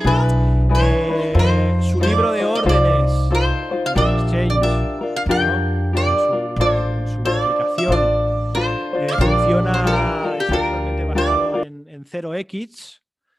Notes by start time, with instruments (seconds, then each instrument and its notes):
0.04 upright bass B1, ukulele D4 E4 G#4 B4, resonator guitar played with a steel bar B4
0.69 ukulele D4 E4 G#4 B4
0.75 resonator guitar played with a steel bar C#5
1.09 ukulele D4 E4 B4
1.24 resonator guitar played with a steel bar B4
1.34 upright bass F2, ukulele D#4 F4 A4 C5
1.39 resonator guitar played with a steel bar C5
2.00 ukulele D#4 F4 A4 C5, resonator guitar played with a steel bar D5
2.40 ukulele D#4 F4 C5
2.55 resonator guitar played with a steel bar D#5
2.65 upright bass C2, ukulele D#4 F4 A4 C5
2.69 resonator guitar played with a steel bar D5
3.31 ukulele D#4 F4 A4 C5
3.35 resonator guitar played with a steel bar C5
3.71 ukulele D#4 F4 C5
3.86 resonator guitar played with a steel bar F5
3.95 upright bass A#1, ukulele D4 F4 G4 A#4, resonator guitar played with a steel bar E5
4.50 resonator guitar played with a steel bar D5
4.61 ukulele D4 F4 G4 A#4, resonator guitar played with a steel bar E5
5.01 ukulele D4 F4 A#4
5.16 resonator guitar played with a steel bar F5
5.26 upright bass F2, ukulele D4 F4 G4
5.30 ukulele A#4, resonator guitar played with a steel bar G5
5.93 ukulele D4 F4 G4 A#4, resonator guitar played with a steel bar D5
6.32 ukulele D4 F4 A#4
6.56 upright bass A1, ukulele D4 F4 A4
6.61 ukulele C5, resonator guitar played with a steel bar C5
7.25 ukulele D4 F4 A4 C5, resonator guitar played with a steel bar C#5
7.42 resonator guitar played with a steel bar D5
7.78 resonator guitar played with a steel bar E5
7.88 upright bass A1, ukulele D4 F4 A4 C5, resonator guitar played with a steel bar D5
8.55 ukulele D4 F4 A4 C5, resonator guitar played with a steel bar C5
8.93 ukulele D4 F4 C5
9.08 resonator guitar played with a steel bar F5
9.18 upright bass A#1, ukulele D4 F4 G4 A#4, resonator guitar played with a steel bar D5
9.74 resonator guitar played with a steel bar C5
9.84 ukulele D4 F4 G4 A#4, resonator guitar played with a steel bar A#4
10.23 ukulele D4 F4 A#4, resonator guitar played with a steel bar A4
10.40 resonator guitar played with a steel bar G4
10.49 upright bass D2, ukulele D4 F4 G4 A#4
10.53 resonator guitar played with a steel bar A#4
11.15 ukulele D4 F4 G4 A#4, resonator guitar played with a steel bar D5
11.54 ukulele D4 F4 A#4